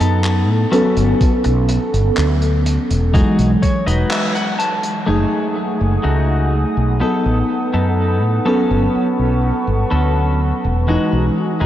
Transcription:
Already playing: fm electric piano F#3 B3 D#4 A4
0.00 fretless electric bass F#2, clean electric guitar B3 D#4 A4, closed hi-hat
0.23 clap, closed hi-hat
0.49 fretless electric bass A2
0.71 fm electric piano F#3 B3 C#4 A4, clean electric guitar B3 C#4 F#4 A4, closed hi-hat
0.97 fretless electric bass G1, closed hi-hat
1.21 kick, closed hi-hat
1.44 fretless electric bass B1, muted clean electric guitar stroke, closed hi-hat
1.69 muted clean electric guitar stroke, closed hi-hat
1.93 fretless electric bass G1, closed hi-hat
2.17 fretless electric bass D2, clap, closed hi-hat
2.42 closed hi-hat
2.66 closed hi-hat
2.90 fretless electric bass E1, closed hi-hat
3.13 fm electric piano E3 F#3 G#3, clean electric guitar D#4 F#4 G#4, kick, closed hi-hat
3.38 fretless electric bass B1, closed hi-hat
3.62 clean electric guitar C#5, kick, closed hi-hat
3.86 fretless electric bass E1, clean electric guitar D#4 F#4 B4 D#5, closed hi-hat
4.11 clean electric guitar E5, clap, closed hi-hat
4.35 clean electric guitar F#5, closed hi-hat
4.59 clean electric guitar A5, closed hi-hat
4.83 muted clean electric guitar stroke, closed hi-hat
5.06 fretless electric bass F#1, fm electric piano F#3 A3 D#4 G#4, clean electric guitar A3 D#4 G#4, ambient pad A3 F#5 G#5 D#6
5.81 fretless electric bass F#1
6.03 fretless electric bass C#2, clean electric guitar A3 D#4 F#4
6.77 fretless electric bass B1
7.00 fm electric piano F#3 B3 D#4 A4, clean electric guitar B3 D#4 A4, ambient pad B4 F#5 A5, muted fretless electric bass stroke
7.25 fretless electric bass A1
7.74 fretless electric bass F#2, clean electric guitar B3 D#4 A4
8.22 fretless electric bass A2
8.45 fm electric piano F#3 B3 C#4 A4, clean electric guitar B3 C#4 F#4 A4, ambient pad A5 C#6
8.71 fretless electric bass G1
8.95 muted fretless electric bass stroke
9.19 fretless electric bass B1
9.67 fretless electric bass G1
9.91 fretless electric bass D2, clean electric guitar B3 C#4 F#4 A4
10.64 fretless electric bass E1
10.87 fm electric piano E3 G#3 D#4 F#4, clean electric guitar G#3 D#4 F#4, ambient pad F#4 G#5 D#6
11.12 fretless electric bass B1
11.60 fretless electric bass E1, clean electric guitar G#3 D#4 G#4

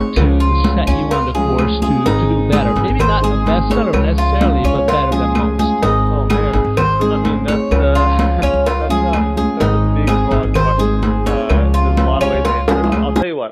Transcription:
Already playing: nylon-string guitar C4 D#4 G#4, cuban tres C#5
0.16 upright bass C#2, nylon-string guitar C#3 F3 G#3 C#4 F4, cowbell, high conga, claves
0.40 cuban tres F4, high conga
0.63 nylon-string guitar C#3 F3 G#3 C#4 F4, cowbell, high conga
0.87 upright bass C#2, nylon-string guitar G#3 C#4 F4, cuban tres C#4, high conga, claves
0.99 upright bass C#2
1.11 cuban tres F4, muted nylon-string guitar stroke, cowbell, high conga
1.35 nylon-string guitar F3 G#3 C#4 F4, cuban tres G#4, high conga
1.58 nylon-string guitar G#3 C#4 F4, cowbell, high conga, claves
1.82 nylon-string guitar G#3 C#4 F4, cuban tres G#4, high conga
2.06 upright bass G#1, nylon-string guitar D#3 G#3 C4 D#4 G#4, cuban tres D#4, cowbell, high conga
2.29 high conga
2.52 nylon-string guitar D#3 G#3 C4 D#4 G#4, cuban tres G#4, cowbell, high conga, claves
2.75 upright bass G#1, nylon-string guitar C4 D#4 G#4, cowbell, high conga
2.88 upright bass G#1
2.99 cuban tres C5, muted nylon-string guitar stroke, cowbell, high conga, low conga, claves
3.22 nylon-string guitar G#3 C4 D#4 G#4, cuban tres G#4, high conga
3.45 nylon-string guitar G#3 C4 D#4 G#4, cowbell, high conga
3.70 nylon-string guitar C4 D#4 G#4, cuban tres C#5, cowbell, high conga
3.93 upright bass C#2, nylon-string guitar C#3 F3 G#3 C#4 F4, cowbell, high conga, claves
4.17 cuban tres F4, high conga
4.40 nylon-string guitar C#3 F3 G#3 C#4 F4, cowbell, high conga
4.64 upright bass C#2, nylon-string guitar G#3 C#4 F4, cuban tres C#4, high conga, claves
4.75 upright bass C#2
4.87 cuban tres F4, muted nylon-string guitar stroke, cowbell, high conga
5.11 nylon-string guitar F3 G#3 C#4 F4, cuban tres G#4, high conga
5.35 nylon-string guitar F3 G#3 C#4 F4, cowbell, high conga, claves
5.58 nylon-string guitar G#3 C#4 F4, cuban tres G#4, high conga
5.82 upright bass G#1, nylon-string guitar D#3 G#3 C4 D#4 G#4, cuban tres D#4, cowbell
6.07 high conga
6.30 nylon-string guitar D#3 G#3 C4 D#4 G#4, cuban tres G#4, cowbell, high conga, claves
6.53 upright bass G#1, nylon-string guitar C4 D#4 G#4, cowbell, high conga
6.65 upright bass G#1
6.77 cuban tres C5, muted nylon-string guitar stroke, cowbell, high conga, low conga, claves
7.00 nylon-string guitar G#3 C4 D#4 G#4, cuban tres G#4, high conga
7.24 nylon-string guitar G#3 C4 D#4 G#4, cowbell, high conga
7.48 nylon-string guitar C4 D#4 G#4, cuban tres C#5, cowbell, high conga
7.70 upright bass C#2, nylon-string guitar C#3 F3 G#3 C#4 F4, cowbell, high conga, claves
7.95 cuban tres F4, high conga
8.18 nylon-string guitar C#3 F3 G#3 C#4 F4, cowbell, high conga
8.42 upright bass C#2, nylon-string guitar G#3 C#4 F4, cuban tres C#4, high conga, claves
8.54 upright bass C#2
8.66 cuban tres F4, muted nylon-string guitar stroke, cowbell, high conga
8.89 nylon-string guitar F3 G#3 C#4 F4, cuban tres G#4, high conga
9.13 nylon-string guitar F3 G#3 C#4 F4, cowbell, high conga, claves
9.36 nylon-string guitar G#3 C#4 F4, cuban tres G#4, high conga
9.60 upright bass G#1, nylon-string guitar D#3 G#3 C4 D#4 G#4, cuban tres D#4, cowbell
9.85 high conga
10.06 nylon-string guitar D#3 G#3 C4 D#4 G#4, cuban tres G#4, cowbell, high conga, claves
10.30 upright bass G#1, nylon-string guitar C4 D#4 G#4, cowbell, high conga
10.43 upright bass G#1
10.54 cuban tres C5, muted nylon-string guitar stroke, cowbell, high conga, low conga, claves
10.78 nylon-string guitar G#3 C4 D#4 G#4, cuban tres G#4, high conga
11.02 nylon-string guitar G#3 C4 D#4 G#4, cowbell, high conga
11.26 nylon-string guitar C4 D#4 G#4, cuban tres C#5, cowbell, high conga
11.49 upright bass C#2, nylon-string guitar C#3 F3 G#3 C#4 F4, cowbell, high conga, claves
11.73 cuban tres F4, high conga
11.97 nylon-string guitar C#3 F3 G#3 C#4 F4, cowbell, high conga
12.21 upright bass C#2, nylon-string guitar G#3 C#4 F4, cuban tres C#4, high conga, claves
12.33 upright bass C#2
12.45 cuban tres F4, muted nylon-string guitar stroke, cowbell, high conga
12.67 nylon-string guitar F3 G#3 C#4 F4, cuban tres G#4, high bongo, high conga
12.84 low bongo
12.91 nylon-string guitar F3 G#3 C#4 F4, cowbell, high conga, claves
13.16 nylon-string guitar G#3 C#4 F4, cuban tres G#4, low bongo, high conga

